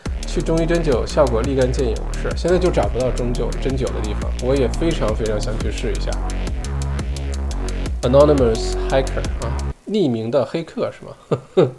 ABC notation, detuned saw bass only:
X:1
M:4/4
L:1/8
Q:1/4=173
K:Ebm
V:1 name="Detuned saw bass" clef=bass
E,,, E,,,3 E,,,2 B,,,2- | B,,,3 E,,,2 z B,,,2 | E,,, E,,,3 E,,,2 B,,,2- | B,,,3 E,,,4- E,,, |
G,,, G,,,3 G,,,2 D,,2- | D,,3 G,,,2 z D,,2 | G,,, G,,,3 G,,,2 D,,2 |]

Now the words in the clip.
去中医针灸效果立竿见影，是现在就找不到针灸针灸的地方，我也非常非常想去试一下。Anonymous Hiker 啊，匿名的黑客是吗？